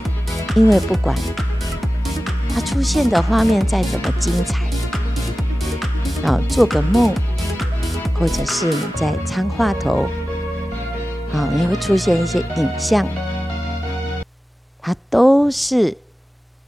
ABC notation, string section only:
X:1
M:4/4
L:1/16
Q:1/4=135
K:Ebm
V:1 name="String section" clef=bass
[=B,,=E,^G,=E]2 [B,,E,G,E]2 z [B,,E,G,E]2 [B,,E,G,E]2 [B,,E,G,E] [B,,E,G,E]2 [B,,E,G,E]2 [B,,E,G,E]2 | [D,G,B,E]2 [D,G,B,E]2 z [D,G,B,E]2 [D,G,B,E]2 [D,G,B,E] [D,G,B,E]2 [D,G,B,E]2 [D,G,B,E]2 | [D,A,B,F]2 [D,A,B,F]2 z [D,A,B,F]2 [D,A,B,F]2 [D,A,B,F] [D,A,B,F]2 [D,A,B,F]2 [D,A,B,F]2 | [D,G,B,E]2 [D,G,B,E]2 z [D,G,B,E]2 [D,G,B,E]2 [D,G,B,E] [D,G,B,E]2 [D,G,B,E]2 [D,G,B,E]2 |
[=B,,=E,^G,=E]2 [B,,E,G,E]2 z [B,,E,G,E]2 [B,,E,G,E]2 [B,,E,G,E] [B,,E,G,E]2 [B,,E,G,E]2 [B,,E,G,E]2 | [D,G,B,E]2 [D,G,B,E]2 z [D,G,B,E]2 [D,G,B,E]2 [D,G,B,E] [D,G,B,E]2 [D,G,B,E]2 [D,G,B,E]2 | [D,A,B,F]2 [D,A,B,F]2 z [D,A,B,F]2 [D,A,B,F]2 [D,A,B,F] [D,A,B,F]2 [D,A,B,F]2 [D,A,B,F]2 | [D,G,B,E]2 [D,G,B,E]2 z [D,G,B,E]2 [D,G,B,E]2 [D,G,B,E] [D,G,B,E]2 [D,G,B,E]2 [D,G,B,E]2 |]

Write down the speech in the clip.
因为不管他出现的画面再怎么精彩，啊，做个梦，或者是你在参话头，啊，你会出现一些影像，它都是